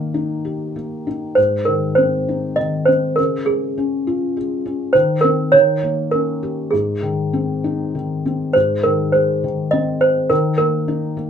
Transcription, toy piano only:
Already playing: D#5
1.35 C5
1.65 A#4
1.95 C5
2.56 D#5
2.85 C5
3.16 A#4
3.46 G#4
4.93 C5
5.21 A#4
5.52 C#5
6.11 A#4
6.71 G#4
8.53 C5
8.83 A#4
9.12 C5
9.71 D#5
10.01 C5
10.30 A#4
10.58 A#4

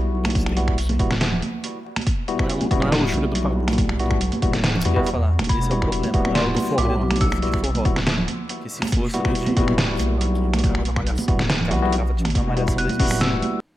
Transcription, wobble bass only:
Already playing: B1
0.99 D1
2.71 D1
3.14 B1
4.42 D1
4.85 E2
5.39 E1
5.49 E1
6.14 D1
6.78 B1
7.85 D1
9.57 D1
9.99 B1
11.28 D1
11.71 B1
12.14 A1
12.35 E1
12.99 D1

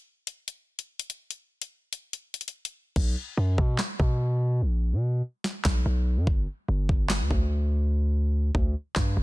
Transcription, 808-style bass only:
2.96 B1
3.37 F#2
3.58 B2
4.00 B2
4.62 A#1
4.93 B2
5.65 B1
5.86 B1
6.17 F#2
6.27 G1
6.68 G1
6.89 G1
7.20 D2
7.31 D2
8.55 D2
8.96 G2
9.17 G1

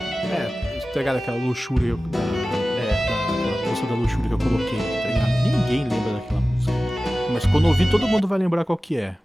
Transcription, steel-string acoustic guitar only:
0.23 F#3 A3 D4 F#4
2.13 G3 B3 E4 F#4
2.51 G3 B3 E4 F#4
3.28 G3 C4 E4 G4
3.65 G3 C4 E4 G4
4.40 A3 C4 E4 A4
4.78 A3 C4 E4 A4
5.52 F#3 B3 D#4 F#4
5.90 F#3 B3 D#4 F#4
6.67 F#3 B3 D#4 F#4
7.05 F#3 B3 D#4 F#4
7.79 F#3 A3 C4 F#4
8.17 F#3 A3 F#4

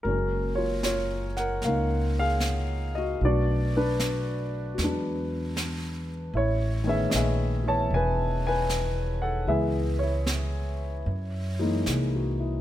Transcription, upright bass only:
0.05 F#1
1.64 C#2
3.21 B1
4.78 E2
6.33 A1
7.14 A#1
7.90 E1
9.47 C#2
11.06 F#2
11.87 C2

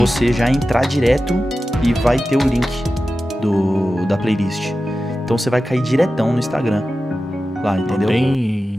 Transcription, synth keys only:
Already playing: F#3
0.17 C#4
0.39 F#5
0.61 F#4
1.06 C#4
1.29 C#4
1.51 B3
1.73 E3
1.96 E4
2.18 D#5
2.41 G#4
2.85 E4
3.08 E4
3.30 D#4
3.52 G#3
3.75 D#4
3.97 G#5
4.20 G#4
4.64 D#4
4.87 D#4
5.09 B3
5.32 D#3
5.54 D#4
5.76 D#5
5.99 G4
6.44 D#4
6.66 D#4
6.88 C#4
7.11 F#3
7.33 C#4
7.56 F#5
7.78 F#4
8.23 C#4

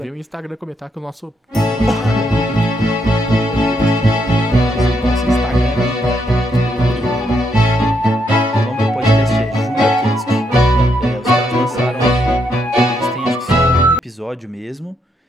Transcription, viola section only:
1.54 C#4
1.80 C#4
2.05 C#4
2.30 C#4
2.55 C#4
2.80 C#4
3.06 C#4
3.30 C#4
3.54 C#4
3.79 C#4
4.03 C#4
4.28 C#4
4.52 B3
4.77 B3
5.03 B3
5.27 B3
5.52 B3
5.78 B3
6.04 B3
6.29 B3
6.53 B3
6.78 B3
7.04 B3
7.29 B3
7.55 C#4
7.79 C#4
8.05 C#4
8.29 C#4
8.54 C#4
8.79 C#4
9.04 C#4
9.29 C#4
9.54 C#4
9.78 C#4
10.02 C#4
10.28 C#4
10.52 B3
10.77 B3
11.03 B3
11.27 B3
11.52 B3
11.77 B3
12.01 B3
12.27 B3
12.52 B3
12.77 B3
13.01 B3
13.26 B3
13.49 B3
13.74 B3

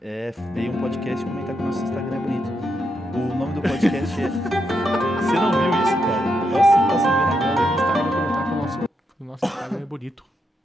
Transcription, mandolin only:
4.51 G4
4.69 A4
4.85 D5
5.00 C5
5.28 A#4
5.36 A4
5.53 C5
5.72 A4
5.86 G4
6.03 A4
6.55 G4
6.72 A4
6.89 D5
7.04 C5
7.31 A#4
7.41 A4
7.56 A#4
7.78 C5
7.95 D5
8.12 C5

